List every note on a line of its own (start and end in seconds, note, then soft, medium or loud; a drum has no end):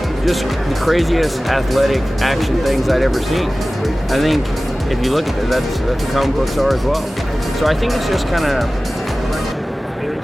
0.00 0.25 G#1 loud
0.00 3.81 C3 medium
0.00 3.81 D#3 medium
0.00 3.81 G#3 medium
0.00 7.62 F4 medium
0.00 0.19 C5 medium
0.00 kick loud
0.00 closed hi-hat medium
0.04 0.19 G#3 medium
0.04 0.19 C4 medium
0.04 0.19 D#4 medium
0.04 0.19 G#4 medium
0.04 0.19 C5 medium
0.04 tambourine soft
0.16 tambourine soft
0.28 0.61 G#1 loud
0.28 0.52 G#3 medium
0.28 0.52 C4 medium
0.28 0.52 D#4 medium
0.28 0.52 G#4 medium
0.28 0.52 C5 medium
0.28 open hi-hat loud
0.28 ride medium
0.28 tambourine medium
0.39 closed hi-hat medium
0.39 tambourine soft
0.51 kick loud
0.51 clap loud
0.51 closed hi-hat medium
0.51 tambourine soft
0.63 0.97 G#1 loud
0.63 0.79 G#3 medium
0.63 0.79 C4 medium
0.63 0.79 D#4 medium
0.63 0.79 G#4 medium
0.63 0.78 C5 loud
0.63 0.79 C5 loud
0.63 tambourine soft
0.75 open hi-hat loud
0.75 ride medium
0.75 tambourine medium
0.87 closed hi-hat medium
0.87 tambourine soft
0.99 1.12 G#1 loud
0.99 1.14 G#3 medium
0.99 1.14 C4 medium
0.99 1.14 D#4 medium
0.99 1.14 G#4 medium
0.99 1.14 A#4 medium
0.99 kick loud
0.99 closed hi-hat medium
0.99 tambourine soft
1.11 tambourine soft
1.23 open hi-hat loud
1.23 ride medium
1.23 tambourine medium
1.35 closed hi-hat medium
1.35 tambourine soft
1.47 1.80 G#1 loud
1.47 1.80 G#3 medium
1.47 1.80 C4 medium
1.47 1.80 D#4 medium
1.47 1.80 G#4 medium
1.47 1.80 C5 loud
1.47 kick loud
1.47 clap loud
1.47 closed hi-hat medium
1.47 tambourine soft
1.59 tambourine soft
1.71 open hi-hat loud
1.71 ride medium
1.71 tambourine medium
1.82 1.92 G#1 medium
1.82 1.92 G#3 loud
1.82 1.92 C4 loud
1.82 1.92 D#4 medium
1.82 1.92 G#4 medium
1.82 1.91 C5 loud
1.82 1.92 C5 loud
1.82 closed hi-hat medium
1.82 tambourine soft
1.94 2.16 G#1 loud
1.94 2.09 D#4 medium
1.94 2.09 G#4 medium
1.94 2.09 C5 loud
1.94 2.09 C5 medium
1.94 kick loud
1.94 closed hi-hat medium
1.94 tambourine soft
2.06 closed hi-hat soft
2.06 tambourine soft
2.18 2.52 G#1 loud
2.18 2.42 G#3 medium
2.18 2.42 C4 medium
2.18 2.42 D#4 medium
2.18 2.42 G#4 medium
2.18 2.42 C5 medium
2.18 open hi-hat loud
2.18 ride medium
2.18 tambourine medium
2.30 closed hi-hat soft
2.30 tambourine soft
2.42 kick loud
2.42 clap loud
2.42 closed hi-hat medium
2.42 tambourine soft
2.54 2.87 G#1 loud
2.54 2.69 G#3 medium
2.54 2.69 C4 medium
2.54 2.69 D#4 medium
2.54 2.69 G#4 medium
2.54 2.69 C5 loud
2.54 tambourine soft
2.66 clap soft
2.66 open hi-hat loud
2.66 ride medium
2.66 tambourine medium
2.78 closed hi-hat soft
2.78 tambourine soft
2.90 3.23 G#1 loud
2.90 3.05 G#3 medium
2.90 3.05 C4 medium
2.90 3.05 D#4 medium
2.90 3.05 G#4 medium
2.90 3.05 A#4 medium
2.90 kick loud
2.90 closed hi-hat medium
2.90 tambourine soft
3.02 closed hi-hat soft
3.02 tambourine soft
3.13 open hi-hat loud
3.13 ride medium
3.13 tambourine medium
3.25 3.47 G#1 loud
3.25 3.40 G#3 medium
3.25 3.40 C4 medium
3.25 3.40 D#4 medium
3.25 3.40 G#4 medium
3.25 3.40 D#5 loud
3.25 open hi-hat medium
3.25 tambourine soft
3.37 kick loud
3.37 clap loud
3.37 closed hi-hat medium
3.37 tambourine soft
3.49 3.83 G#2 loud
3.49 3.64 G#3 medium
3.49 3.64 C4 medium
3.49 3.64 D#4 medium
3.49 3.64 G#4 medium
3.49 3.64 D#5 medium
3.49 tambourine soft
3.61 open hi-hat loud
3.61 ride medium
3.61 tambourine medium
3.73 closed hi-hat medium
3.73 tambourine soft
3.85 4.06 D#1 loud
3.85 9.52 D#3 medium
3.85 9.52 G3 medium
3.85 4.00 A#3 medium
3.85 5.74 A#3 medium
3.85 4.00 D#4 medium
3.85 4.00 F4 medium
3.85 4.00 G4 medium
3.85 4.00 A#4 medium
3.85 kick loud
3.85 closed hi-hat medium
3.85 tambourine soft
3.97 tambourine soft
4.09 4.42 D#1 loud
4.09 4.33 A#3 medium
4.09 4.33 D#4 medium
4.09 4.33 F4 medium
4.09 4.33 G4 medium
4.09 4.33 A#4 medium
4.09 open hi-hat loud
4.09 ride medium
4.09 tambourine medium
4.21 closed hi-hat medium
4.21 tambourine soft
4.33 kick loud
4.33 clap loud
4.33 closed hi-hat medium
4.33 tambourine soft
4.44 4.78 D#1 loud
4.44 4.59 A#3 medium
4.44 4.59 D#4 medium
4.44 4.59 F4 medium
4.44 4.59 G4 medium
4.44 4.59 A#4 loud
4.44 tambourine soft
4.56 open hi-hat loud
4.56 ride medium
4.56 tambourine medium
4.68 closed hi-hat medium
4.68 tambourine soft
4.80 4.93 D#1 loud
4.80 4.95 A#3 medium
4.80 4.95 D#4 medium
4.80 4.95 F4 medium
4.80 4.95 G4 medium
4.80 4.95 A#4 medium
4.80 kick loud
4.80 closed hi-hat medium
4.80 tambourine soft
4.92 tambourine soft
5.04 open hi-hat loud
5.04 ride medium
5.04 tambourine medium
5.16 closed hi-hat medium
5.16 tambourine soft
5.28 5.61 D#1 loud
5.28 5.61 A#3 medium
5.28 5.61 D#4 medium
5.28 5.61 F4 medium
5.28 5.61 G4 medium
5.28 5.61 A#4 loud
5.28 kick loud
5.28 clap loud
5.28 closed hi-hat medium
5.28 tambourine soft
5.40 tambourine soft
5.52 open hi-hat loud
5.52 ride medium
5.52 tambourine medium
5.63 5.73 D#1 loud
5.63 5.72 A#3 loud
5.63 5.72 D#4 medium
5.63 5.72 F4 loud
5.63 5.72 G4 loud
5.63 5.72 A#4 loud
5.63 5.73 A#4 loud
5.63 closed hi-hat medium
5.63 tambourine soft
5.75 5.97 D#1 loud
5.75 5.90 A#3 medium
5.75 9.52 C4 medium
5.75 5.90 D#4 medium
5.75 5.90 F4 medium
5.75 5.90 G4 medium
5.75 5.90 A#4 medium
5.75 kick loud
5.75 closed hi-hat medium
5.75 tambourine soft
5.88 tambourine soft
5.99 6.32 D#1 loud
5.99 6.23 A#3 medium
5.99 6.23 D#4 medium
5.99 6.23 F4 medium
5.99 6.23 G4 medium
5.99 6.23 A#4 medium
5.99 open hi-hat loud
5.99 ride medium
5.99 tambourine medium
6.11 closed hi-hat medium
6.11 tambourine soft
6.23 kick loud
6.23 clap loud
6.23 closed hi-hat medium
6.23 tambourine soft
6.35 6.68 D#1 loud
6.35 6.50 A#3 medium
6.35 6.50 D#4 medium
6.35 6.50 F4 medium
6.35 6.50 G4 medium
6.35 6.50 A#4 loud
6.35 tambourine soft
6.47 clap soft
6.47 open hi-hat loud
6.47 ride medium
6.47 tambourine medium
6.59 closed hi-hat medium
6.59 tambourine soft
6.71 6.83 D#1 medium
6.71 6.86 A#3 medium
6.71 6.86 D#4 medium
6.71 6.86 F4 medium
6.71 6.86 G4 medium
6.71 6.86 A#4 medium
6.71 kick loud
6.71 closed hi-hat medium
6.71 tambourine soft
6.83 tambourine soft
6.94 open hi-hat loud
6.94 ride medium
6.94 tambourine medium
7.06 open hi-hat medium
7.06 tambourine soft
7.18 7.52 D#1 loud
7.18 7.51 A#3 medium
7.18 7.51 D#4 medium
7.18 7.51 F4 medium
7.18 7.51 G4 medium
7.18 7.51 A#4 loud
7.18 kick loud
7.18 clap loud
7.18 closed hi-hat medium
7.18 tambourine soft
7.31 tambourine soft
7.42 open hi-hat loud
7.42 ride medium
7.42 tambourine medium
7.54 7.63 D#1 loud
7.54 7.63 A#3 loud
7.54 7.63 D#4 medium
7.54 7.63 F4 loud
7.54 7.63 G4 medium
7.54 7.63 A#4 loud
7.54 closed hi-hat medium
7.54 tambourine soft
7.66 7.87 D#1 loud
7.66 7.81 C4 medium
7.66 7.81 D#4 medium
7.66 7.81 G4 medium
7.66 9.52 G4 medium
7.66 7.81 C5 medium
7.66 7.81 D#5 medium
7.66 7.81 D#5 loud
7.66 kick loud
7.66 closed hi-hat medium
7.66 tambourine soft
7.78 tambourine soft
7.90 8.23 D#1 loud
7.90 8.14 C4 medium
7.90 8.14 D#4 medium
7.90 8.14 G4 medium
7.90 8.14 C5 medium
7.90 8.14 D#5 medium
7.90 open hi-hat loud
7.90 ride medium
7.90 tambourine medium
8.02 closed hi-hat medium
8.02 tambourine soft
8.13 kick loud
8.13 clap loud
8.13 closed hi-hat medium
8.13 tambourine soft
8.25 8.59 D#1 loud
8.25 8.40 C4 medium
8.25 8.40 D#4 medium
8.25 8.40 G4 medium
8.25 8.40 C5 medium
8.25 8.40 D#5 loud
8.25 tambourine soft
8.37 open hi-hat loud
8.37 ride medium
8.37 tambourine medium
8.49 closed hi-hat medium
8.49 tambourine soft
8.61 8.74 D#1 loud
8.61 8.76 C4 medium
8.61 8.76 D#4 medium
8.61 8.76 G4 medium
8.61 8.76 C5 medium
8.61 8.76 D#5 medium
8.61 kick loud
8.61 closed hi-hat medium
8.61 tambourine soft
8.73 tambourine soft
8.85 open hi-hat loud
8.85 ride medium
8.85 tambourine medium
8.97 closed hi-hat medium
8.97 tambourine soft
9.09 9.42 D#1 loud
9.09 9.42 C4 medium
9.09 9.42 D#4 medium
9.09 9.42 G4 medium
9.09 9.42 C5 medium
9.09 9.42 D#5 loud
9.09 kick loud
9.09 clap loud
9.09 closed hi-hat medium
9.09 tambourine soft
9.21 tambourine soft
9.32 open hi-hat loud
9.32 ride medium
9.32 tambourine medium
9.44 9.52 D#1 loud
9.44 9.52 C4 loud
9.44 9.52 D#4 medium
9.44 9.52 G4 medium
9.44 9.52 C5 medium
9.44 9.52 D#5 loud
9.44 closed hi-hat medium
9.44 tambourine soft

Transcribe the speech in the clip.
just the craziest athletic action things I'd ever seen. I think if you look at that, that's that's what comic books are as well. So I think it's just kind of